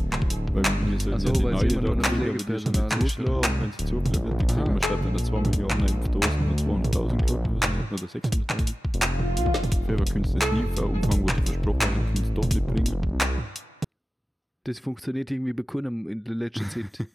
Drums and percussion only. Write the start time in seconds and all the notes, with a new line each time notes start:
0.13 clap, mid tom
0.22 kick
0.30 closed hi-hat
0.48 kick
0.65 clap, closed hi-hat
0.83 mid tom
1.00 closed hi-hat
1.27 closed hi-hat, mid tom
1.35 kick, closed hi-hat
1.52 mid tom
1.61 kick
1.70 closed hi-hat
1.87 kick
2.04 clap, closed hi-hat
2.22 mid tom
2.39 closed hi-hat
2.66 closed hi-hat, mid tom
2.74 kick, closed hi-hat
2.92 clap, mid tom
3.01 kick, closed hi-hat
3.09 closed hi-hat
3.27 kick
3.44 clap, closed hi-hat
3.62 mid tom
3.79 closed hi-hat
4.06 closed hi-hat, mid tom
4.14 kick, closed hi-hat
4.31 mid tom
4.40 kick
4.49 closed hi-hat
4.66 kick
4.83 clap, closed hi-hat
5.01 mid tom
5.18 closed hi-hat
5.45 closed hi-hat, mid tom
5.53 kick, closed hi-hat
5.70 clap, mid tom
5.80 kick
5.88 closed hi-hat
6.05 kick
6.23 clap, closed hi-hat
6.41 mid tom
6.58 closed hi-hat
6.84 closed hi-hat, mid tom
6.93 kick, closed hi-hat
7.10 mid tom
7.19 kick
7.28 closed hi-hat
7.45 kick
7.63 clap, closed hi-hat
7.80 mid tom
7.98 closed hi-hat
8.24 closed hi-hat, mid tom
8.32 kick, closed hi-hat
8.50 clap, mid tom
8.59 kick, closed hi-hat
8.67 closed hi-hat
8.85 kick
8.94 closed hi-hat
9.02 clap, closed hi-hat
9.19 mid tom
9.37 closed hi-hat
9.46 kick, high tom
9.54 snare
9.64 closed hi-hat, mid tom
9.72 kick, closed hi-hat
9.89 mid tom
9.98 kick
10.07 closed hi-hat
10.24 kick
10.42 clap, closed hi-hat
10.59 mid tom
10.77 closed hi-hat
11.03 closed hi-hat, mid tom
11.11 kick, closed hi-hat
11.29 clap, mid tom
11.38 kick
11.46 closed hi-hat
11.64 kick
11.81 clap, closed hi-hat
11.99 mid tom
12.16 closed hi-hat
12.43 closed hi-hat, mid tom
12.51 kick, closed hi-hat
12.68 mid tom
12.77 kick
12.86 closed hi-hat
13.03 kick
13.21 clap, closed hi-hat
13.38 mid tom
13.56 closed hi-hat